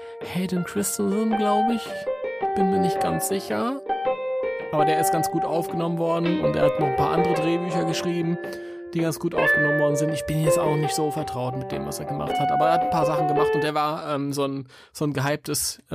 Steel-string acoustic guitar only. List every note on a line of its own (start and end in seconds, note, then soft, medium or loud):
0.00 0.17 G3 medium
0.00 1.11 A#4 medium
0.00 0.55 F5 medium
0.21 0.72 D3 medium
0.56 1.29 F5 medium
0.78 1.28 G3 medium
1.11 1.89 A#4 medium
1.31 1.82 G2 medium
1.31 1.69 G5 loud
1.70 1.87 F5 medium
1.87 2.37 G3 medium
1.87 2.06 D5 medium
2.06 2.23 C5 medium
2.24 2.42 A#4 medium
2.41 2.92 D3 medium
2.41 2.59 G4 medium
2.60 3.15 G4 medium
2.76 4.06 G3 medium
2.96 3.29 A2 medium
3.29 3.50 A#2 medium
3.51 4.02 G2 medium
3.86 4.06 A#4 soft
3.86 4.07 G5 loud
4.06 4.57 G3 medium
4.06 4.42 C5 loud
4.43 4.79 A#4 loud
4.61 5.12 G2 medium
4.79 5.88 G4 medium
4.97 5.15 G3 soft
5.16 5.50 G3 medium
5.51 6.25 G3 soft
5.70 6.21 C3 medium
6.05 6.26 A#4 medium
6.25 6.42 D#4 medium
6.25 6.42 C5 loud
6.43 6.61 D#4 medium
6.43 6.61 C5 medium
6.62 6.80 D#4 medium
6.62 6.80 C5 medium
6.80 7.14 G3 medium
6.80 6.97 G4 medium
6.80 6.98 A#4 medium
6.98 7.16 G4 medium
6.98 7.16 A#4 medium
7.15 7.89 G3 medium
7.15 7.35 G4 medium
7.15 7.34 A#4 loud
7.34 7.69 A#2 medium
7.34 8.98 C5 loud
7.69 7.89 A2 medium
7.89 8.40 G2 medium
7.89 8.44 G3 medium
7.89 8.24 F4 medium
8.24 10.06 F4 medium
8.44 8.95 G3 medium
8.99 9.49 D3 medium
9.34 9.88 A#4 medium
9.34 10.46 D5 loud
9.54 10.04 G3 medium
9.90 10.07 A#4 medium
10.09 10.59 G2 medium
10.44 10.83 F4 medium
10.44 10.64 C5 medium
10.64 11.14 G3 medium
10.64 10.83 A#4 medium
10.83 11.92 G4 loud
11.19 11.69 D3 medium
11.53 12.28 G3 medium
11.73 12.07 A#2 medium
12.07 12.27 C3 medium
12.27 12.78 D3 medium
12.27 13.02 F#5 loud
12.62 13.01 C5 soft
12.82 13.33 D4 medium
13.02 13.19 C5 medium
13.18 13.36 F#4 medium
13.36 13.66 D3 medium
13.36 13.66 A4 loud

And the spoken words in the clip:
Hayden Christensen, glaube ich. Ich bin mir nicht ganz sicher. aber der ist ganz gut aufgenommen worden und er hat noch ein paar andere Drehbücher geschrieben, die ganz gut aufgenommen worden sind. Ich bin jetzt auch nicht so vertraut mit dem, was er gemacht hat, aber er hat ein paar Sachen gemacht und er war ähm, so ein so ein gehyptes äh,